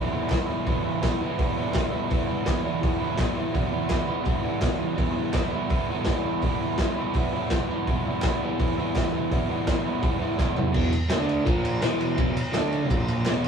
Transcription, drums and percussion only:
0.29 kick, snare, clap, open hi-hat
0.67 kick, open hi-hat
1.03 kick, snare, clap, open hi-hat
1.39 kick, open hi-hat
1.74 kick, snare, clap, open hi-hat
2.10 kick, open hi-hat
2.46 kick, snare, clap, open hi-hat
2.83 kick, open hi-hat
3.18 kick, snare, clap, open hi-hat
3.55 kick, open hi-hat
3.89 kick, snare, clap, open hi-hat
4.25 kick, open hi-hat
4.61 kick, snare, clap, open hi-hat
4.98 kick, open hi-hat
5.33 kick, snare, clap, open hi-hat
5.70 kick, open hi-hat
6.05 kick, snare, clap, open hi-hat
6.42 kick, open hi-hat
6.78 kick, snare, clap, open hi-hat
7.14 kick, open hi-hat
7.50 kick, snare, clap, open hi-hat
7.87 kick, open hi-hat
8.22 kick, snare, clap, open hi-hat
8.59 kick, open hi-hat
8.95 kick, snare, clap, open hi-hat
9.31 kick, open hi-hat
9.67 kick, snare, clap, open hi-hat
10.03 kick, open hi-hat
10.38 kick, snare, clap
10.57 floor tom
10.74 kick, crash
10.93 ride
11.10 snare, clap, ride
11.29 ride
11.46 kick, ride
11.65 ride
11.82 snare, clap, ride
12.01 ride
12.18 kick, ride
12.37 ride
12.54 snare, clap, ride
12.72 ride
12.90 kick, ride
13.08 ride
13.25 snare, clap, ride
13.44 ride

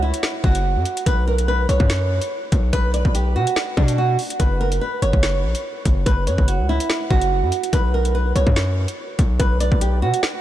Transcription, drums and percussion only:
0.14 closed hi-hat
0.23 snare
0.44 kick
0.55 closed hi-hat
0.85 closed hi-hat
0.97 closed hi-hat
1.06 kick, closed hi-hat
1.38 closed hi-hat
1.69 closed hi-hat
1.80 kick
1.90 snare, closed hi-hat
2.22 closed hi-hat
2.52 kick, closed hi-hat
2.73 kick, closed hi-hat
2.94 closed hi-hat
3.05 kick
3.15 closed hi-hat
3.47 closed hi-hat
3.56 snare
3.77 kick
3.88 closed hi-hat
4.19 open hi-hat
4.30 closed hi-hat
4.40 kick, closed hi-hat
4.72 closed hi-hat
5.02 closed hi-hat
5.13 kick
5.23 snare, closed hi-hat
5.55 closed hi-hat
5.85 kick, closed hi-hat
6.06 kick, closed hi-hat
6.27 closed hi-hat
6.38 kick
6.48 closed hi-hat
6.80 closed hi-hat
6.90 snare
7.10 kick
7.21 closed hi-hat
7.52 closed hi-hat
7.63 closed hi-hat
7.73 kick, closed hi-hat
8.05 closed hi-hat
8.36 closed hi-hat
8.47 kick
8.56 snare, closed hi-hat
8.88 closed hi-hat
9.19 kick, closed hi-hat
9.40 kick, closed hi-hat
9.60 closed hi-hat
9.72 kick
9.81 closed hi-hat
10.14 closed hi-hat
10.23 snare

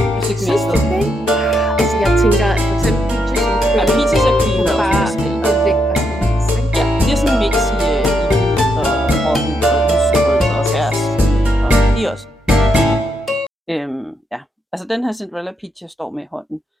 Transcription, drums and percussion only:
0.23 high bongo, high conga, maracas
0.49 high bongo, high conga
0.74 high bongo, low bongo, high conga, claves, maracas
1.01 high conga, maracas
1.28 high bongo, high conga, maracas
1.54 high bongo, high conga
1.78 high bongo, high conga, claves, maracas
2.05 high bongo, high conga, maracas
2.31 high bongo, high conga, maracas
2.57 high bongo, high conga, claves, maracas
2.83 high bongo, low bongo, high conga, maracas
3.10 maracas
3.35 high bongo, high conga, claves, maracas
3.62 high bongo, high conga, maracas
3.87 high bongo, high conga, maracas
4.13 high bongo, high conga, low conga, claves, maracas
4.40 high bongo, high conga, low conga, maracas
4.66 high bongo, high conga, maracas
4.91 high bongo, low bongo, high conga, claves, maracas
5.18 high conga, maracas
5.44 high bongo, high conga, maracas
5.71 high bongo, high conga
5.95 high bongo, high conga, claves, maracas
6.22 high bongo, high conga, maracas
6.49 high bongo, high conga, maracas
6.73 high bongo, high conga, claves, maracas
7.00 high bongo, low bongo, high conga, maracas
7.26 maracas
7.51 high bongo, high conga, claves, maracas
7.78 high bongo, high conga, maracas
8.04 high bongo, high conga, maracas
8.30 high bongo, high conga, low conga, claves, maracas
8.57 high bongo, high conga, low conga, maracas
8.83 high bongo, high conga, maracas
9.09 high bongo, low bongo, high conga, claves, maracas
9.35 high conga, maracas
9.62 high bongo, high conga, maracas
9.88 high bongo, high conga, maracas
10.13 high bongo, high conga, claves, maracas
10.40 high bongo, high conga, maracas
10.66 high bongo, high conga, maracas
10.92 high bongo, high conga, claves, maracas
11.19 high bongo, low bongo, high conga, maracas
11.45 maracas
11.70 low bongo, high conga, claves, maracas
12.49 low bongo, high conga, claves, maracas
12.74 low bongo, high conga, claves, maracas

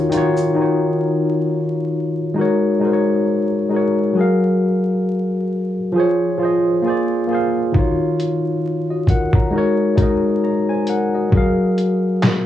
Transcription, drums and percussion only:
0.12 closed hi-hat, shaker
0.37 shaker
7.74 kick
8.20 closed hi-hat
9.07 kick, closed hi-hat
9.33 kick
9.97 kick, closed hi-hat
10.87 closed hi-hat
11.32 kick
11.78 closed hi-hat
12.23 snare, clap

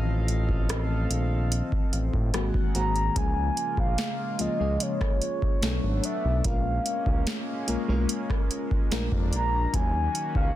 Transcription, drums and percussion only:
0.28 closed hi-hat
0.49 kick
0.69 cross-stick, closed hi-hat
1.11 closed hi-hat
1.52 closed hi-hat
1.72 kick
1.93 closed hi-hat
2.14 kick
2.34 cross-stick, closed hi-hat
2.54 kick
2.75 closed hi-hat
2.96 closed hi-hat
3.16 kick, closed hi-hat
3.57 closed hi-hat
3.77 kick
3.98 snare, closed hi-hat
4.39 closed hi-hat
4.80 closed hi-hat
5.01 kick, cross-stick
5.22 closed hi-hat
5.42 kick
5.62 snare, closed hi-hat
6.04 closed hi-hat
6.44 kick, closed hi-hat
6.86 closed hi-hat
7.06 kick
7.27 snare, closed hi-hat
7.68 closed hi-hat
8.09 closed hi-hat
8.30 kick, cross-stick
8.51 closed hi-hat
8.71 kick
8.92 snare, closed hi-hat
9.12 kick
9.33 closed hi-hat
9.74 kick, closed hi-hat
10.15 closed hi-hat
10.35 kick

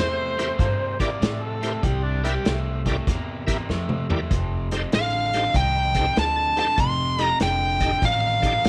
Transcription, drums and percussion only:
0.39 snare, closed hi-hat
0.59 kick, snare, closed hi-hat
1.00 kick, snare, closed hi-hat
1.22 snare, closed hi-hat
1.63 snare, closed hi-hat
1.83 kick, snare, closed hi-hat
2.25 snare, closed hi-hat
2.45 snare, closed hi-hat
2.86 kick, snare, closed hi-hat
3.07 kick, snare, closed hi-hat
3.48 kick, snare, closed hi-hat
3.70 snare
3.89 mid tom
4.10 floor tom
4.31 kick, snare, closed hi-hat
4.71 snare, closed hi-hat
4.92 snare, closed hi-hat
5.33 snare, closed hi-hat
5.54 kick, snare, closed hi-hat
5.94 kick, snare, closed hi-hat
6.16 snare, closed hi-hat
6.57 snare, closed hi-hat
6.77 kick, snare, closed hi-hat
7.18 snare, closed hi-hat
7.40 snare, closed hi-hat
7.80 kick, snare, closed hi-hat
8.02 kick, snare, closed hi-hat
8.43 kick, snare, closed hi-hat
8.65 snare, closed hi-hat

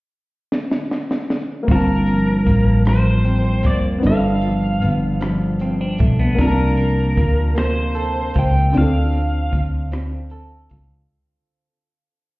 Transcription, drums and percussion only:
0.52 snare
0.71 snare
0.91 snare
1.11 snare
1.30 snare
1.68 kick, closed hi-hat
2.06 closed hi-hat
2.47 kick, closed hi-hat
2.85 cross-stick, closed hi-hat
3.24 closed hi-hat
3.63 kick, closed hi-hat
4.03 closed hi-hat
4.41 closed hi-hat
4.82 closed hi-hat
5.21 cross-stick, closed hi-hat
5.60 closed hi-hat
5.98 kick, closed hi-hat
6.39 kick, closed hi-hat
6.77 closed hi-hat
7.17 kick, closed hi-hat
7.56 cross-stick, closed hi-hat
7.95 closed hi-hat
8.34 kick, closed hi-hat
8.74 closed hi-hat
9.12 closed hi-hat
9.53 kick, closed hi-hat
9.92 cross-stick, closed hi-hat
10.30 closed hi-hat
10.70 kick, closed hi-hat

